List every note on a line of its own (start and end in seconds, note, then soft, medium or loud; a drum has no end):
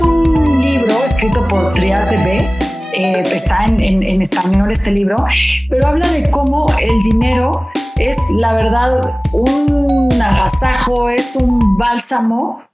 0.00 0.24 E1 loud
0.00 3.43 E3 medium
0.00 1.71 G3 medium
0.00 1.49 G3 medium
0.00 1.50 B3 medium
0.00 3.43 B3 medium
0.00 1.71 G4 medium
0.00 1.50 E5 loud
0.00 0.34 B5 loud
0.00 kick loud
0.00 closed hi-hat medium
0.05 1.51 E4 medium
0.05 1.52 B4 medium
0.25 0.35 E1 loud
0.25 kick loud
0.25 closed hi-hat medium
0.35 0.77 E2 loud
0.35 0.46 A5 medium
0.35 kick medium
0.46 0.87 B5 medium
0.46 closed hi-hat medium
0.67 closed hi-hat medium
0.89 1.20 G5 medium
0.89 snare loud
0.89 closed hi-hat medium
1.11 1.31 E1 loud
1.11 kick loud
1.11 closed hi-hat medium
1.22 1.32 A5 medium
1.32 1.73 E2 loud
1.32 1.53 B5 medium
1.32 kick loud
1.32 closed hi-hat medium
1.52 1.74 G3 medium
1.52 1.73 B3 soft
1.52 1.74 E4 medium
1.52 1.76 B4 medium
1.52 1.74 F#5 medium
1.52 closed hi-hat medium
1.73 2.09 B1 loud
1.73 3.42 F#3 medium
1.73 3.45 F#3 medium
1.73 3.43 B3 medium
1.73 3.45 E4 loud
1.73 3.44 E4 medium
1.73 2.78 E5 loud
1.73 2.05 A5 loud
1.73 closed hi-hat medium
1.78 3.44 B4 medium
1.97 closed hi-hat medium
2.07 2.25 F#2 loud
2.07 2.17 G5 medium
2.17 2.58 A5 medium
2.17 closed hi-hat medium
2.23 2.39 B1 loud
2.39 2.61 B1 loud
2.39 kick loud
2.39 open hi-hat medium
2.61 3.01 G5 medium
2.61 snare loud
2.61 closed hi-hat medium
2.82 3.22 D#5 medium
2.82 closed hi-hat medium
3.04 3.24 F#5 medium
3.04 closed hi-hat medium
3.14 cross-stick medium
3.25 3.45 E5 medium
3.25 snare loud
3.25 closed hi-hat soft
3.32 closed hi-hat medium
3.39 closed hi-hat medium
3.46 3.67 E1 loud
3.46 kick loud
3.46 closed hi-hat medium
3.68 3.78 E1 loud
3.68 kick loud
3.68 closed hi-hat medium
3.79 4.20 E1 loud
3.79 kick medium
3.89 closed hi-hat medium
4.10 closed hi-hat medium
4.32 snare loud
4.32 closed hi-hat medium
4.54 4.74 E1 loud
4.54 kick loud
4.54 closed hi-hat medium
4.75 4.96 D#1 loud
4.75 kick loud
4.75 closed hi-hat medium
4.97 closed hi-hat medium
5.18 5.80 C2 loud
5.18 closed hi-hat medium
5.39 closed hi-hat medium
5.60 closed hi-hat medium
5.82 6.23 C2 loud
5.82 kick medium
5.82 closed hi-hat medium
6.04 snare loud
6.04 closed hi-hat medium
6.25 6.66 C2 loud
6.25 kick loud
6.25 closed hi-hat medium
6.47 closed hi-hat medium
6.68 6.88 C2 loud
6.68 kick loud
6.68 snare medium
6.68 open hi-hat medium
6.89 7.10 E1 loud
6.89 7.19 B5 loud
6.89 kick loud
6.89 closed hi-hat medium
7.11 7.21 E1 loud
7.11 kick loud
7.11 closed hi-hat medium
7.21 7.63 E2 loud
7.21 7.31 A5 medium
7.21 kick medium
7.32 7.73 B5 medium
7.32 closed hi-hat medium
7.53 closed hi-hat medium
7.75 8.06 G5 medium
7.75 snare loud
7.75 closed hi-hat medium
7.96 8.17 E1 loud
7.96 kick loud
7.96 closed hi-hat medium
8.08 8.18 A5 medium
8.18 8.59 E2 loud
8.18 8.38 B5 medium
8.18 kick medium
8.18 closed hi-hat medium
8.40 closed hi-hat medium
8.61 8.94 B1 loud
8.61 8.91 A5 medium
8.61 closed hi-hat medium
8.82 closed hi-hat medium
8.93 9.10 F#2 loud
8.93 9.03 G5 medium
9.03 9.44 A5 medium
9.03 closed hi-hat medium
9.09 9.24 B1 loud
9.24 9.46 B1 loud
9.24 kick loud
9.24 open hi-hat medium
9.46 9.87 G5 medium
9.46 snare loud
9.46 closed hi-hat medium
9.68 10.09 B1 loud
9.68 kick loud
9.68 closed hi-hat medium
9.89 10.09 F#5 medium
9.89 closed hi-hat medium
10.10 10.31 B1 loud
10.10 10.31 E5 medium
10.10 kick loud
10.10 snare medium
10.10 closed hi-hat soft
10.18 closed hi-hat medium
10.25 closed hi-hat medium
10.32 10.53 E1 loud
10.32 10.62 B5 loud
10.32 kick loud
10.32 closed hi-hat medium
10.54 10.64 E1 loud
10.54 kick loud
10.54 closed hi-hat medium
10.64 11.05 E1 loud
10.64 10.75 A5 medium
10.64 kick medium
10.74 11.15 B5 medium
10.74 closed hi-hat medium
10.96 closed hi-hat medium
11.18 11.48 G5 medium
11.18 snare loud
11.18 closed hi-hat medium
11.39 11.60 E1 loud
11.39 kick loud
11.39 closed hi-hat medium
11.50 11.60 A5 medium
11.61 11.81 D#1 loud
11.61 11.81 B5 medium
11.61 kick medium
11.61 closed hi-hat medium
11.82 closed hi-hat medium